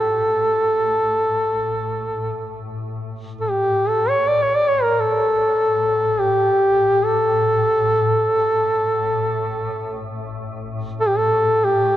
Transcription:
0.00 3.57 A2 soft
0.00 2.65 A4 medium
3.41 3.52 A4 soft
3.50 3.90 G4 medium
3.58 11.97 A2 soft
3.89 4.11 A4 medium
4.09 4.29 C#5 medium
4.27 4.44 D5 medium
4.42 4.57 C#5 medium
4.55 4.70 D5 medium
4.68 4.84 C#5 medium
4.83 5.02 A#4 medium
5.00 6.22 A4 medium
6.20 7.06 G4 medium
7.05 10.06 A4 medium
11.01 11.10 A4 medium
11.08 11.19 G4 medium
11.18 11.66 A4 medium
11.65 11.97 G4 medium

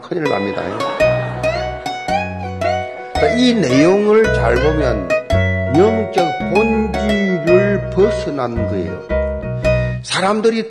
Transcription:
0.25 0.80 B4 medium
0.80 0.99 C#5 medium
1.00 1.70 B1 medium
1.00 1.33 F#4 medium
1.00 1.33 B4 medium
1.00 1.43 D#5 medium
1.00 1.33 D#5 medium
1.00 1.32 F#5 medium
1.34 1.53 F#4 soft
1.34 1.53 B4 soft
1.34 1.54 F#5 soft
1.43 1.84 F#5 medium
1.54 2.08 F#4 medium
1.54 2.09 B4 medium
1.54 2.07 D#5 medium
1.54 2.09 F#5 medium
1.86 2.08 F#5 medium
2.08 2.78 F#2 medium
2.08 2.41 F#4 medium
2.08 2.42 B4 soft
2.08 2.41 D#5 medium
2.08 2.42 F#5 medium
2.08 2.58 G#5 medium
2.43 2.62 F#4 soft
2.43 2.63 B4 soft
2.43 2.63 F#5 soft
2.61 2.96 F#4 medium
2.61 2.96 B4 medium
2.61 2.95 D#5 medium
2.61 3.15 F#5 medium
2.61 2.96 F#5 medium
2.97 3.16 F#4 soft
2.97 3.16 B4 soft
2.97 3.17 F#5 soft
3.15 3.86 E2 medium
3.15 3.49 G#4 medium
3.15 3.48 B4 medium
3.15 3.49 D#5 medium
3.15 3.69 E5 medium
3.15 3.48 E5 medium
3.49 3.70 G#4 soft
3.49 3.70 B4 soft
3.49 3.70 E5 soft
3.69 4.24 G#4 medium
3.69 4.24 B4 medium
3.69 4.20 D#5 medium
3.69 4.23 D#5 medium
4.24 4.94 B1 medium
4.24 4.57 G#4 medium
4.24 4.56 B4 medium
4.24 4.57 B4 medium
4.24 4.57 D#5 soft
4.24 4.57 E5 medium
4.56 4.79 G#4 soft
4.56 4.78 B4 soft
4.56 5.12 C#5 medium
4.56 4.78 E5 medium
4.80 5.12 G#4 medium
4.80 5.11 B4 medium
4.80 5.11 D#5 medium
4.80 5.10 E5 medium
5.10 5.33 G#4 soft
5.10 5.32 B4 soft
5.10 5.16 D#5 medium
5.10 5.32 E5 soft
5.30 6.02 F#2 medium
5.30 5.65 F#4 medium
5.30 5.65 C#5 medium
5.30 5.74 E5 medium
5.34 5.65 A#4 medium
5.34 5.64 E5 medium
5.66 5.85 F#4 soft
5.66 5.85 A#4 soft
5.66 5.86 E5 soft
5.74 6.17 F#5 medium
5.86 6.41 F#4 medium
5.86 6.41 A#4 medium
5.86 6.39 C#5 medium
5.86 6.40 E5 medium
6.18 6.55 F#5 medium
6.40 7.10 C#2 medium
6.40 6.72 F#4 soft
6.40 6.72 A#4 medium
6.40 6.73 C#5 soft
6.40 6.70 E5 medium
6.55 6.93 G#5 medium
6.71 6.92 F#4 soft
6.71 6.93 A#4 soft
6.71 6.93 E5 soft
6.93 7.26 F#4 medium
6.93 7.26 A#4 medium
6.93 7.26 C#5 medium
6.93 7.25 E5 medium
6.93 7.09 F#5 medium
7.09 7.47 E5 medium
7.26 7.48 F#4 soft
7.26 7.48 A#4 soft
7.26 7.47 E5 soft
7.47 8.18 B1 medium
7.47 7.81 F#4 medium
7.47 7.81 A#4 medium
7.47 7.81 B4 medium
7.47 9.05 D#5 medium
7.47 7.81 D#5 medium
7.82 8.01 F#4 soft
7.82 8.02 A#4 soft
7.82 8.02 D#5 soft
8.02 8.56 F#4 medium
8.02 8.56 A#4 medium
8.02 8.55 B4 medium
8.02 8.57 D#5 medium
8.56 8.91 F#2 medium
8.56 8.88 F#4 medium
8.56 8.87 A#4 medium
8.56 8.88 B4 medium
8.56 8.86 D#5 medium
8.87 9.08 F#4 soft
8.87 9.09 A#4 soft
8.87 9.08 D#5 soft
9.09 9.39 C#2 medium
9.09 9.42 F#4 medium
9.09 9.42 A#4 medium
9.09 9.42 B4 medium
9.09 9.41 D#5 medium
9.42 9.61 B1 medium
9.42 9.63 F#4 soft
9.42 9.63 A#4 soft
9.42 9.63 D#5 soft
9.62 9.94 B1 medium
9.62 9.90 F#4 medium
9.62 9.90 A#4 medium
9.62 9.89 B4 medium
9.62 9.94 D#5 medium
9.62 9.90 D#5 medium

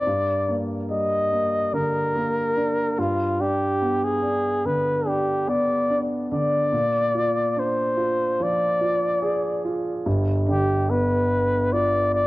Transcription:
0.00 0.60 D5 medium
0.07 2.94 G2 medium
0.49 1.30 A#3 soft
0.90 2.52 G3 soft
0.90 1.76 D#5 medium
1.32 2.14 A#3 soft
1.73 2.94 D3 soft
1.73 3.01 A#4 medium
2.15 2.96 A#3 medium
2.56 2.97 D4 medium
2.98 6.27 G2 medium
2.98 3.43 F4 medium
3.40 4.21 D4 medium
3.40 4.06 G4 medium
3.81 5.44 B3 soft
4.04 4.67 G#4 medium
4.22 5.04 D4 medium
4.65 6.27 D3 soft
4.65 5.09 B4 medium
5.06 5.88 D4 medium
5.06 5.51 G4 medium
5.48 6.69 B3 medium
5.48 6.05 D5 medium
5.89 6.70 D4 medium
6.31 6.72 D3 medium
6.31 7.61 D5 medium
6.72 10.02 A#2 medium
7.14 7.95 F4 soft
7.56 9.19 D4 medium
7.56 8.44 C5 medium
7.97 8.79 F4 soft
8.40 10.02 F3 medium
8.40 9.66 D5 medium
8.81 9.63 F4 medium
9.22 10.03 G#4 medium
9.65 10.05 F4 medium
10.06 12.27 G1 medium
10.06 12.27 G2 medium
10.47 12.10 D3 soft
10.47 10.92 G4 medium
10.89 12.27 B3 medium
10.89 11.74 B4 medium
11.73 12.27 F4 soft
11.73 12.13 D5 medium
12.14 12.27 D5 loud

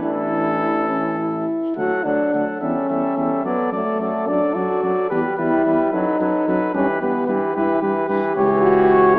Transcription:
0.00 1.45 A1 soft
0.00 1.48 E3 soft
0.00 0.88 D4 soft
0.00 1.31 E4 soft
0.00 1.46 A4 medium
0.89 1.16 C#4 soft
1.18 1.76 E4 soft
1.76 1.90 D2 soft
1.76 2.04 F#3 soft
1.76 2.06 F#4 medium
1.76 2.04 A4 soft
1.76 2.05 F#5 soft
2.04 2.18 D2 soft
2.04 2.33 F#3 soft
2.04 2.44 D4 medium
2.04 2.32 A4 soft
2.04 2.33 F#5 soft
2.33 2.46 D2 soft
2.33 2.61 F#3 soft
2.33 2.60 A4 soft
2.33 2.60 F#5 soft
2.60 2.74 E2 soft
2.60 2.89 G3 soft
2.60 3.43 C#4 medium
2.60 2.88 A4 soft
2.60 2.89 E5 soft
2.89 3.02 E2 soft
2.89 3.16 G3 soft
2.89 3.16 A4 soft
2.89 3.17 E5 soft
3.16 3.29 E2 soft
3.16 3.44 G3 soft
3.16 3.43 A4 soft
3.16 3.44 E5 soft
3.44 3.57 F#2 soft
3.44 3.72 F#3 soft
3.44 3.72 B3 medium
3.44 3.71 A4 soft
3.44 3.72 D5 soft
3.72 3.84 F#2 soft
3.72 4.00 F#3 soft
3.72 4.30 A3 medium
3.72 4.00 A4 soft
3.72 4.00 D5 soft
3.99 4.12 F#2 soft
3.99 4.28 F#3 soft
3.99 4.29 A4 soft
3.99 4.27 D5 soft
4.27 4.40 F#2 soft
4.27 4.55 F#3 soft
4.27 4.57 D4 medium
4.27 4.57 A4 soft
4.27 4.54 D5 soft
4.55 4.68 F#2 soft
4.55 4.83 F#3 soft
4.55 5.11 F#4 medium
4.55 4.82 D5 soft
4.59 4.85 A4 soft
4.83 4.96 F#2 soft
4.83 5.10 F#3 soft
4.83 5.12 A4 soft
4.83 5.09 D5 soft
5.10 5.23 E2 soft
5.10 5.37 G3 soft
5.10 5.24 G4 medium
5.10 5.38 G4 soft
5.10 5.36 B4 soft
5.36 5.51 E2 soft
5.36 5.65 G3 soft
5.36 5.93 E4 medium
5.36 5.66 G4 soft
5.36 5.64 B4 soft
5.65 5.78 E2 soft
5.65 5.92 G3 soft
5.65 5.92 G4 soft
5.65 5.90 B4 soft
5.91 6.05 F#2 soft
5.91 6.19 F#3 soft
5.91 6.73 D#4 medium
5.91 6.19 A4 soft
5.91 6.19 B4 soft
6.19 6.33 F#2 soft
6.19 6.47 F#3 soft
6.19 6.46 A4 soft
6.19 6.47 B4 soft
6.47 6.60 F#2 medium
6.47 6.74 F#3 soft
6.47 6.73 A4 soft
6.47 6.74 B4 soft
6.74 6.87 G2 medium
6.74 7.01 E3 soft
6.74 6.87 C#4 medium
6.74 7.00 G4 soft
6.74 7.01 B4 soft
7.01 7.14 G2 soft
7.01 7.28 E3 soft
7.01 7.35 B3 medium
7.01 7.27 G4 soft
7.01 7.26 B4 soft
7.27 7.40 G2 soft
7.27 7.54 E3 soft
7.27 7.53 G4 soft
7.27 7.54 B4 soft
7.54 7.68 G2 medium
7.54 7.81 E3 soft
7.54 7.80 E4 medium
7.54 7.80 G4 soft
7.54 7.81 B4 soft
7.81 7.94 G2 soft
7.81 8.08 E3 soft
7.81 8.06 G4 soft
7.81 8.08 B4 soft
8.06 8.21 G2 soft
8.06 8.35 E3 soft
8.06 8.34 G4 soft
8.06 8.35 B4 soft
8.35 9.18 C#2 medium
8.35 9.18 E3 medium
8.35 8.60 G4 medium
8.35 9.17 G4 medium
8.35 9.18 C#5 medium
8.62 9.15 F#4 medium

